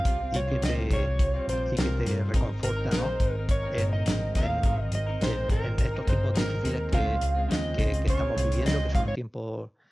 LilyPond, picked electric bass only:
\new Staff \with { instrumentName = "Picked electric bass" } { \clef bass \time 4/4 \key aes \major \tempo 4 = 105 c,8 c,8 des,8 c,4 bes,,8 c,8 g,8 | aes,,8 aes,,8 bes,,8 aes,,4 g,,8 aes,,8 ees,8 | aes,,8 aes,,8 bes,,8 aes,,4 g,,8 aes,,8 ees,8 | des,8 des,8 ees,8 des,4 c,8 des,8 aes,8 | }